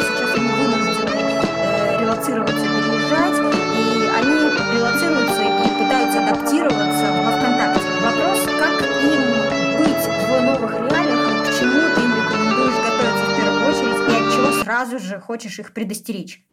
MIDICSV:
0, 0, Header, 1, 6, 480
1, 0, Start_track
1, 0, Key_signature, 2, "major"
1, 0, Tempo, 702576
1, 251, Time_signature, 6, 3, 24, 8
1, 9990, End_track
2, 0, Start_track
2, 0, Title_t, "Lead electric guitar"
2, 0, Program_c, 0, 29
2, 0, Note_on_c, 0, 71, 77
2, 229, Note_off_c, 0, 71, 0
2, 237, Note_on_c, 0, 69, 95
2, 697, Note_off_c, 0, 69, 0
2, 732, Note_on_c, 0, 76, 95
2, 1425, Note_off_c, 0, 76, 0
2, 1698, Note_on_c, 0, 74, 87
2, 2406, Note_on_c, 0, 69, 67
2, 2437, Note_off_c, 0, 74, 0
2, 2862, Note_off_c, 0, 69, 0
2, 2884, Note_on_c, 0, 71, 78
2, 3118, Note_off_c, 0, 71, 0
2, 3120, Note_on_c, 0, 70, 94
2, 3607, Note_on_c, 0, 79, 103
2, 3622, Note_off_c, 0, 70, 0
2, 4303, Note_off_c, 0, 79, 0
2, 4582, Note_on_c, 0, 78, 98
2, 5309, Note_on_c, 0, 73, 71
2, 5319, Note_off_c, 0, 78, 0
2, 5754, Note_off_c, 0, 73, 0
2, 5793, Note_on_c, 0, 74, 69
2, 6007, Note_off_c, 0, 74, 0
2, 6029, Note_on_c, 0, 73, 88
2, 6474, Note_off_c, 0, 73, 0
2, 6503, Note_on_c, 0, 76, 88
2, 7190, Note_off_c, 0, 76, 0
2, 7474, Note_on_c, 0, 74, 94
2, 7705, Note_off_c, 0, 74, 0
2, 7713, Note_on_c, 0, 74, 99
2, 7837, Note_off_c, 0, 74, 0
2, 7837, Note_on_c, 0, 73, 99
2, 7951, Note_off_c, 0, 73, 0
2, 7951, Note_on_c, 0, 71, 91
2, 8431, Note_on_c, 0, 69, 88
2, 8436, Note_off_c, 0, 71, 0
2, 8545, Note_off_c, 0, 69, 0
2, 8545, Note_on_c, 0, 67, 73
2, 8662, Note_off_c, 0, 67, 0
2, 8662, Note_on_c, 0, 69, 77
2, 8904, Note_off_c, 0, 69, 0
2, 8908, Note_on_c, 0, 70, 84
2, 9639, Note_on_c, 0, 67, 75
2, 9990, Note_off_c, 0, 67, 0
2, 9990, Note_off_c, 0, 70, 0
2, 9990, End_track
3, 0, Start_track
3, 0, Title_t, "Grand piano"
3, 0, Program_c, 1, 0
3, 0, Control_c, 1, 64, 127
3, 0, Note_on_c, 1, 50, 72
3, 0, Note_on_c, 1, 57, 61
3, 0, Note_on_c, 1, 66, 55
3, 227, Note_off_c, 1, 50, 0
3, 230, Note_off_c, 1, 66, 0
3, 233, Note_off_c, 1, 57, 0
3, 253, Note_on_c, 1, 49, 65
3, 260, Control_c, 1, 64, 0
3, 385, Control_c, 1, 64, 127
3, 498, Note_on_c, 1, 57, 44
3, 738, Note_on_c, 1, 61, 55
3, 971, Note_on_c, 1, 64, 53
3, 1428, Note_off_c, 1, 57, 0
3, 1666, Note_off_c, 1, 49, 0
3, 1668, Note_off_c, 1, 61, 0
3, 1670, Note_off_c, 1, 64, 0
3, 1693, Note_on_c, 1, 50, 75
3, 1703, Control_c, 1, 64, 0
3, 1818, Control_c, 1, 64, 127
3, 1937, Note_on_c, 1, 57, 50
3, 2176, Note_on_c, 1, 62, 59
3, 2421, Note_on_c, 1, 66, 60
3, 2868, Note_off_c, 1, 57, 0
3, 3107, Note_off_c, 1, 50, 0
3, 3108, Note_off_c, 1, 62, 0
3, 3116, Note_off_c, 1, 66, 0
3, 3136, Note_on_c, 1, 55, 66
3, 3142, Control_c, 1, 64, 0
3, 3242, Control_c, 1, 64, 127
3, 3375, Note_on_c, 1, 62, 43
3, 3619, Note_on_c, 1, 67, 61
3, 3851, Note_off_c, 1, 62, 0
3, 3861, Note_on_c, 1, 62, 52
3, 4548, Note_off_c, 1, 55, 0
3, 4549, Note_off_c, 1, 67, 0
3, 4556, Note_off_c, 1, 62, 0
3, 4580, Note_on_c, 1, 50, 68
3, 4583, Control_c, 1, 64, 0
3, 4716, Control_c, 1, 64, 127
3, 4818, Note_on_c, 1, 57, 45
3, 5059, Note_on_c, 1, 62, 54
3, 5298, Note_on_c, 1, 66, 60
3, 5748, Note_off_c, 1, 57, 0
3, 5989, Note_off_c, 1, 50, 0
3, 5989, Note_off_c, 1, 62, 0
3, 5994, Note_off_c, 1, 66, 0
3, 6011, Note_on_c, 1, 49, 69
3, 6023, Control_c, 1, 64, 0
3, 6161, Control_c, 1, 64, 127
3, 6254, Note_on_c, 1, 57, 48
3, 6493, Note_on_c, 1, 61, 58
3, 6731, Note_on_c, 1, 64, 58
3, 7186, Note_off_c, 1, 57, 0
3, 7424, Note_off_c, 1, 49, 0
3, 7425, Note_off_c, 1, 61, 0
3, 7430, Note_off_c, 1, 64, 0
3, 7450, Note_on_c, 1, 50, 73
3, 7461, Control_c, 1, 64, 0
3, 7577, Control_c, 1, 64, 127
3, 7690, Note_on_c, 1, 57, 48
3, 7931, Note_on_c, 1, 66, 58
3, 8161, Note_off_c, 1, 57, 0
3, 8172, Note_on_c, 1, 57, 65
3, 8863, Note_off_c, 1, 50, 0
3, 8864, Note_off_c, 1, 66, 0
3, 8870, Note_off_c, 1, 57, 0
3, 8896, Note_on_c, 1, 55, 68
3, 8899, Control_c, 1, 64, 0
3, 9009, Control_c, 1, 64, 127
3, 9133, Note_on_c, 1, 62, 41
3, 9367, Note_on_c, 1, 67, 60
3, 9600, Note_off_c, 1, 62, 0
3, 9610, Note_on_c, 1, 62, 54
3, 9990, Note_off_c, 1, 55, 0
3, 9990, Note_off_c, 1, 62, 0
3, 9990, Note_off_c, 1, 67, 0
3, 9990, End_track
4, 0, Start_track
4, 0, Title_t, "Tonewheel organ"
4, 0, Program_c, 2, 16
4, 0, Note_on_c, 2, 54, 67
4, 0, Note_on_c, 2, 57, 59
4, 0, Note_on_c, 2, 62, 59
4, 0, Note_on_c, 2, 69, 75
4, 238, Note_off_c, 2, 54, 0
4, 239, Note_off_c, 2, 62, 0
4, 245, Note_on_c, 2, 52, 71
4, 247, Note_on_c, 2, 61, 63
4, 1675, Note_off_c, 2, 52, 0
4, 1676, Note_off_c, 2, 61, 0
4, 1685, Note_on_c, 2, 62, 65
4, 1686, Note_on_c, 2, 54, 71
4, 3108, Note_off_c, 2, 57, 0
4, 3108, Note_off_c, 2, 69, 0
4, 3116, Note_off_c, 2, 54, 0
4, 3130, Note_on_c, 2, 55, 69
4, 3132, Note_on_c, 2, 58, 65
4, 3133, Note_on_c, 2, 70, 75
4, 4557, Note_off_c, 2, 55, 0
4, 4559, Note_off_c, 2, 58, 0
4, 4559, Note_off_c, 2, 70, 0
4, 4573, Note_on_c, 2, 54, 59
4, 4574, Note_on_c, 2, 57, 62
4, 4575, Note_on_c, 2, 69, 76
4, 5982, Note_off_c, 2, 62, 0
4, 5999, Note_off_c, 2, 54, 0
4, 6014, Note_on_c, 2, 52, 71
4, 6014, Note_on_c, 2, 61, 64
4, 7425, Note_off_c, 2, 57, 0
4, 7438, Note_off_c, 2, 61, 0
4, 7439, Note_off_c, 2, 52, 0
4, 7448, Note_on_c, 2, 54, 67
4, 7448, Note_on_c, 2, 62, 65
4, 7449, Note_on_c, 2, 57, 65
4, 8865, Note_off_c, 2, 69, 0
4, 8875, Note_off_c, 2, 54, 0
4, 8875, Note_off_c, 2, 57, 0
4, 8894, Note_on_c, 2, 55, 61
4, 8896, Note_on_c, 2, 58, 67
4, 8896, Note_on_c, 2, 70, 74
4, 9990, Note_off_c, 2, 55, 0
4, 9990, Note_off_c, 2, 58, 0
4, 9990, Note_off_c, 2, 62, 0
4, 9990, Note_off_c, 2, 70, 0
4, 9990, End_track
5, 0, Start_track
5, 0, Title_t, "Fingered electric bass"
5, 0, Program_c, 3, 33
5, 0, Note_on_c, 3, 33, 78
5, 225, Note_off_c, 3, 33, 0
5, 251, Note_on_c, 3, 37, 94
5, 944, Note_off_c, 3, 37, 0
5, 967, Note_on_c, 3, 28, 89
5, 1663, Note_off_c, 3, 28, 0
5, 1693, Note_on_c, 3, 38, 109
5, 2386, Note_off_c, 3, 38, 0
5, 2414, Note_on_c, 3, 33, 86
5, 3106, Note_off_c, 3, 33, 0
5, 3133, Note_on_c, 3, 31, 104
5, 3854, Note_off_c, 3, 31, 0
5, 3854, Note_on_c, 3, 38, 89
5, 4546, Note_off_c, 3, 38, 0
5, 4574, Note_on_c, 3, 38, 92
5, 5294, Note_on_c, 3, 33, 84
5, 5304, Note_off_c, 3, 38, 0
5, 5986, Note_off_c, 3, 33, 0
5, 6012, Note_on_c, 3, 37, 107
5, 6705, Note_off_c, 3, 37, 0
5, 6731, Note_on_c, 3, 28, 82
5, 7447, Note_off_c, 3, 28, 0
5, 7447, Note_on_c, 3, 38, 105
5, 8142, Note_off_c, 3, 38, 0
5, 8176, Note_on_c, 3, 33, 94
5, 8866, Note_off_c, 3, 33, 0
5, 8889, Note_on_c, 3, 31, 100
5, 9583, Note_off_c, 3, 31, 0
5, 9618, Note_on_c, 3, 38, 94
5, 9990, Note_off_c, 3, 38, 0
5, 9990, End_track
6, 0, Start_track
6, 0, Title_t, "Drums"
6, 9, Note_on_c, 9, 42, 54
6, 11, Note_on_c, 9, 36, 86
6, 77, Note_off_c, 9, 42, 0
6, 79, Note_off_c, 9, 36, 0
6, 249, Note_on_c, 9, 42, 84
6, 251, Note_on_c, 9, 36, 106
6, 317, Note_off_c, 9, 42, 0
6, 319, Note_off_c, 9, 36, 0
6, 487, Note_on_c, 9, 42, 47
6, 556, Note_off_c, 9, 42, 0
6, 733, Note_on_c, 9, 36, 81
6, 734, Note_on_c, 9, 42, 50
6, 801, Note_off_c, 9, 36, 0
6, 802, Note_off_c, 9, 42, 0
6, 969, Note_on_c, 9, 42, 81
6, 980, Note_on_c, 9, 38, 104
6, 1037, Note_off_c, 9, 42, 0
6, 1048, Note_off_c, 9, 38, 0
6, 1211, Note_on_c, 9, 42, 55
6, 1279, Note_off_c, 9, 42, 0
6, 1446, Note_on_c, 9, 42, 53
6, 1449, Note_on_c, 9, 36, 81
6, 1514, Note_off_c, 9, 42, 0
6, 1517, Note_off_c, 9, 36, 0
6, 1689, Note_on_c, 9, 42, 90
6, 1691, Note_on_c, 9, 36, 104
6, 1757, Note_off_c, 9, 42, 0
6, 1759, Note_off_c, 9, 36, 0
6, 1926, Note_on_c, 9, 42, 52
6, 1995, Note_off_c, 9, 42, 0
6, 2173, Note_on_c, 9, 36, 73
6, 2174, Note_on_c, 9, 42, 52
6, 2241, Note_off_c, 9, 36, 0
6, 2242, Note_off_c, 9, 42, 0
6, 2406, Note_on_c, 9, 42, 81
6, 2417, Note_on_c, 9, 38, 99
6, 2474, Note_off_c, 9, 42, 0
6, 2485, Note_off_c, 9, 38, 0
6, 2648, Note_on_c, 9, 42, 53
6, 2716, Note_off_c, 9, 42, 0
6, 2884, Note_on_c, 9, 42, 46
6, 2890, Note_on_c, 9, 36, 79
6, 2952, Note_off_c, 9, 42, 0
6, 2958, Note_off_c, 9, 36, 0
6, 3128, Note_on_c, 9, 42, 85
6, 3132, Note_on_c, 9, 36, 103
6, 3196, Note_off_c, 9, 42, 0
6, 3200, Note_off_c, 9, 36, 0
6, 3370, Note_on_c, 9, 42, 46
6, 3438, Note_off_c, 9, 42, 0
6, 3613, Note_on_c, 9, 42, 49
6, 3615, Note_on_c, 9, 36, 77
6, 3682, Note_off_c, 9, 42, 0
6, 3684, Note_off_c, 9, 36, 0
6, 3851, Note_on_c, 9, 42, 87
6, 3862, Note_on_c, 9, 38, 110
6, 3919, Note_off_c, 9, 42, 0
6, 3930, Note_off_c, 9, 38, 0
6, 4096, Note_on_c, 9, 42, 57
6, 4165, Note_off_c, 9, 42, 0
6, 4334, Note_on_c, 9, 36, 77
6, 4334, Note_on_c, 9, 42, 47
6, 4402, Note_off_c, 9, 42, 0
6, 4403, Note_off_c, 9, 36, 0
6, 4576, Note_on_c, 9, 36, 109
6, 4576, Note_on_c, 9, 42, 84
6, 4644, Note_off_c, 9, 36, 0
6, 4644, Note_off_c, 9, 42, 0
6, 4815, Note_on_c, 9, 42, 51
6, 4884, Note_off_c, 9, 42, 0
6, 5057, Note_on_c, 9, 36, 73
6, 5060, Note_on_c, 9, 42, 50
6, 5125, Note_off_c, 9, 36, 0
6, 5128, Note_off_c, 9, 42, 0
6, 5292, Note_on_c, 9, 42, 80
6, 5303, Note_on_c, 9, 38, 109
6, 5360, Note_off_c, 9, 42, 0
6, 5371, Note_off_c, 9, 38, 0
6, 5532, Note_on_c, 9, 42, 52
6, 5600, Note_off_c, 9, 42, 0
6, 5769, Note_on_c, 9, 42, 51
6, 5772, Note_on_c, 9, 36, 81
6, 5837, Note_off_c, 9, 42, 0
6, 5840, Note_off_c, 9, 36, 0
6, 6012, Note_on_c, 9, 36, 109
6, 6012, Note_on_c, 9, 42, 79
6, 6080, Note_off_c, 9, 36, 0
6, 6080, Note_off_c, 9, 42, 0
6, 6249, Note_on_c, 9, 42, 48
6, 6317, Note_off_c, 9, 42, 0
6, 6488, Note_on_c, 9, 42, 50
6, 6492, Note_on_c, 9, 36, 74
6, 6556, Note_off_c, 9, 42, 0
6, 6560, Note_off_c, 9, 36, 0
6, 6724, Note_on_c, 9, 42, 85
6, 6735, Note_on_c, 9, 38, 113
6, 6792, Note_off_c, 9, 42, 0
6, 6804, Note_off_c, 9, 38, 0
6, 6967, Note_on_c, 9, 42, 54
6, 7035, Note_off_c, 9, 42, 0
6, 7201, Note_on_c, 9, 42, 45
6, 7208, Note_on_c, 9, 36, 68
6, 7269, Note_off_c, 9, 42, 0
6, 7276, Note_off_c, 9, 36, 0
6, 7446, Note_on_c, 9, 42, 91
6, 7449, Note_on_c, 9, 36, 103
6, 7514, Note_off_c, 9, 42, 0
6, 7517, Note_off_c, 9, 36, 0
6, 7682, Note_on_c, 9, 42, 43
6, 7750, Note_off_c, 9, 42, 0
6, 7931, Note_on_c, 9, 42, 54
6, 7932, Note_on_c, 9, 36, 72
6, 7999, Note_off_c, 9, 42, 0
6, 8000, Note_off_c, 9, 36, 0
6, 8166, Note_on_c, 9, 42, 83
6, 8178, Note_on_c, 9, 38, 115
6, 8235, Note_off_c, 9, 42, 0
6, 8246, Note_off_c, 9, 38, 0
6, 8408, Note_on_c, 9, 42, 54
6, 8477, Note_off_c, 9, 42, 0
6, 8649, Note_on_c, 9, 42, 52
6, 8650, Note_on_c, 9, 36, 81
6, 8717, Note_off_c, 9, 42, 0
6, 8719, Note_off_c, 9, 36, 0
6, 8890, Note_on_c, 9, 42, 85
6, 8892, Note_on_c, 9, 36, 92
6, 8958, Note_off_c, 9, 42, 0
6, 8960, Note_off_c, 9, 36, 0
6, 9128, Note_on_c, 9, 42, 46
6, 9196, Note_off_c, 9, 42, 0
6, 9373, Note_on_c, 9, 36, 68
6, 9374, Note_on_c, 9, 42, 48
6, 9441, Note_off_c, 9, 36, 0
6, 9443, Note_off_c, 9, 42, 0
6, 9625, Note_on_c, 9, 38, 57
6, 9693, Note_off_c, 9, 38, 0
6, 9865, Note_on_c, 9, 38, 76
6, 9934, Note_off_c, 9, 38, 0
6, 9990, End_track
0, 0, End_of_file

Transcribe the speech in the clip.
Сейчас они вынуждены э, релацироваться, переезжать, и они релацируются и пытаются адаптироваться во ВКонтакте. Вопрос, как им быть в новых реалиях, и к чему ты им рекомендуешь готовиться в первую очередь, и от чего сразу же хочешь их предостеречь?